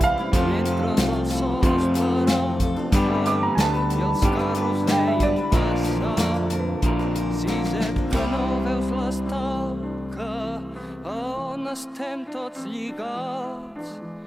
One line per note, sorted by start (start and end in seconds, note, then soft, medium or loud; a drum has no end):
0.00 0.16 C2 medium
0.00 0.30 C3 medium
0.00 0.31 E3 medium
0.00 0.31 G3 medium
0.00 0.17 G3 medium
0.00 0.32 C4 medium
0.00 0.17 C4 medium
0.00 0.32 E4 medium
0.00 0.18 E4 medium
0.00 1.92 F5 medium
0.00 kick medium
0.00 closed hi-hat medium
0.04 0.17 G4 medium
0.18 0.33 C4 soft
0.18 0.34 E4 soft
0.18 0.33 G4 medium
0.32 1.60 F2 medium
0.32 0.89 F2 medium
0.32 1.61 C3 medium
0.32 0.64 F3 medium
0.32 1.61 F3 medium
0.32 1.61 A3 medium
0.32 0.65 C4 medium
0.32 1.62 C4 loud
0.32 0.66 F4 medium
0.32 1.62 F4 loud
0.32 0.66 A4 loud
0.32 kick loud
0.32 closed hi-hat medium
0.65 0.96 F3 medium
0.65 0.97 C4 medium
0.65 0.97 F4 medium
0.65 0.98 A4 medium
0.65 closed hi-hat medium
0.97 1.54 C2 medium
0.97 1.13 F3 medium
0.97 1.14 C4 medium
0.97 1.13 F4 medium
0.97 1.12 A4 medium
0.97 snare loud
0.97 closed hi-hat medium
1.13 1.28 C4 soft
1.13 1.29 F4 medium
1.13 1.30 A4 medium
1.29 1.78 F3 medium
1.29 1.78 C4 medium
1.29 1.78 F4 medium
1.29 1.77 A4 medium
1.29 closed hi-hat medium
1.61 2.90 F2 medium
1.61 2.75 F2 medium
1.61 2.90 C3 medium
1.61 2.91 F3 medium
1.61 2.91 A3 medium
1.61 2.91 C4 medium
1.61 kick loud
1.61 closed hi-hat medium
1.65 2.92 F4 medium
1.78 1.94 C4 soft
1.78 1.95 F4 medium
1.78 1.95 A4 medium
1.94 2.27 F3 medium
1.94 2.28 C4 medium
1.94 2.28 F4 medium
1.94 2.28 A4 medium
1.94 closed hi-hat medium
2.27 2.59 F3 medium
2.27 2.60 C4 medium
2.27 2.61 F4 medium
2.27 2.61 A4 medium
2.27 snare loud
2.27 closed hi-hat medium
2.60 2.76 F3 medium
2.60 2.77 C4 medium
2.60 2.77 F4 medium
2.60 2.75 A4 medium
2.60 kick medium
2.60 closed hi-hat medium
2.76 2.94 C4 soft
2.76 2.93 F4 soft
2.76 2.92 A4 medium
2.92 4.20 G2 medium
2.92 3.49 G2 medium
2.92 3.25 G2 medium
2.92 4.21 D3 medium
2.92 3.25 D3 medium
2.92 4.21 G3 medium
2.92 3.24 G3 loud
2.92 3.25 B3 medium
2.92 4.21 B3 medium
2.92 3.26 D4 medium
2.92 4.24 D4 loud
2.92 4.22 G4 medium
2.92 3.26 B4 medium
2.92 kick loud
2.92 closed hi-hat medium
3.25 3.58 G3 medium
3.25 3.58 B3 medium
3.25 3.58 D4 medium
3.25 3.58 B4 medium
3.25 3.41 D6 medium
3.25 closed hi-hat medium
3.43 3.57 A#5 medium
3.55 4.14 D2 medium
3.55 3.74 G2 medium
3.55 3.74 D3 medium
3.55 3.74 G3 medium
3.55 3.74 B3 medium
3.55 3.59 G#5 medium
3.55 snare loud
3.55 closed hi-hat medium
3.59 3.74 D4 medium
3.59 3.73 B4 medium
3.59 4.85 A5 medium
3.74 3.89 G3 soft
3.74 3.91 B3 soft
3.74 3.91 D4 medium
3.74 3.90 B4 medium
3.90 4.39 G3 medium
3.90 4.39 B3 medium
3.90 4.39 D4 medium
3.90 4.38 B4 medium
3.90 closed hi-hat medium
4.22 5.50 G2 medium
4.22 5.35 G2 medium
4.22 5.51 D3 medium
4.22 5.51 G3 medium
4.22 5.51 B3 medium
4.22 5.52 D4 medium
4.22 5.52 G4 medium
4.22 kick loud
4.22 closed hi-hat medium
4.39 4.53 G3 soft
4.39 4.54 B3 soft
4.39 4.55 D4 soft
4.39 4.55 B4 medium
4.55 4.87 G3 medium
4.55 4.88 B3 medium
4.55 4.88 D4 medium
4.55 4.88 B4 medium
4.55 closed hi-hat medium
4.87 5.20 G2 medium
4.87 5.20 D3 medium
4.87 5.19 G3 medium
4.87 5.20 B3 medium
4.87 5.21 D4 medium
4.87 5.21 B4 medium
4.87 5.04 G5 medium
4.87 snare medium
4.87 closed hi-hat medium
5.08 5.21 E5 medium
5.20 5.36 G3 soft
5.20 5.37 B3 medium
5.20 5.36 D4 medium
5.20 5.35 B4 medium
5.20 7.13 D5 medium
5.20 kick medium
5.20 closed hi-hat medium
5.36 5.54 G3 soft
5.36 5.54 B3 soft
5.36 5.53 D4 medium
5.36 5.52 B4 medium
5.51 6.09 A#1 medium
5.51 6.80 A#2 medium
5.51 5.85 A#2 medium
5.51 6.81 D3 medium
5.51 5.86 D3 medium
5.51 6.81 F3 medium
5.51 5.85 F3 medium
5.51 6.82 A#3 medium
5.51 5.86 A#3 medium
5.51 6.82 D4 medium
5.51 5.86 D4 medium
5.51 kick loud
5.51 closed hi-hat medium
5.55 5.87 A#4 medium
5.55 6.82 A#4 loud
5.84 6.18 F3 medium
5.84 6.19 A#3 medium
5.84 6.19 D4 medium
5.84 closed hi-hat medium
5.89 6.19 A#4 medium
6.17 6.74 F2 medium
6.17 6.34 A#2 medium
6.17 6.35 D3 medium
6.17 6.35 F3 medium
6.17 6.35 A#3 medium
6.17 6.34 D4 medium
6.17 6.33 A#4 medium
6.17 snare medium
6.17 closed hi-hat medium
6.34 6.49 F3 soft
6.34 6.50 A#3 medium
6.34 6.51 D4 soft
6.34 6.50 A#4 medium
6.50 6.99 F3 medium
6.50 7.00 A#3 medium
6.50 6.99 D4 medium
6.50 6.98 A#4 medium
6.50 closed hi-hat medium
6.82 7.96 A#1 medium
6.82 8.11 A#2 medium
6.82 8.11 D3 medium
6.82 8.12 F3 medium
6.82 8.12 A#3 medium
6.82 8.12 D4 medium
6.82 kick medium
6.82 closed hi-hat medium
6.86 8.13 A#4 medium
6.99 7.15 F3 soft
6.99 7.15 A#3 soft
6.99 7.16 D4 medium
6.99 7.15 A#4 medium
7.15 7.47 F3 medium
7.15 7.47 A#3 medium
7.15 7.47 D4 medium
7.15 7.47 A#4 medium
7.15 closed hi-hat medium
7.47 7.80 A#2 medium
7.47 7.80 D3 medium
7.47 7.79 F3 medium
7.47 7.80 A#3 medium
7.47 7.81 D4 medium
7.47 7.81 A#4 medium
7.47 snare soft
7.64 snare soft
7.80 7.97 F3 soft
7.80 7.97 A#3 medium
7.80 7.95 D4 soft
7.80 7.95 A#4 medium
7.80 snare medium
7.96 8.13 F3 soft
7.96 8.14 A#3 soft
7.96 8.13 D4 soft
7.96 8.13 A#4 medium
7.96 kick medium
8.11 11.39 C2 medium
8.11 11.61 C3 medium
8.11 11.62 C3 loud
8.11 11.63 G3 medium
8.11 11.64 C4 loud
8.11 kick medium
8.11 ride medium
8.15 11.65 C4 medium
8.15 11.65 E4 medium
8.15 11.67 E4 medium
8.15 11.66 G4 medium
8.15 11.68 C5 medium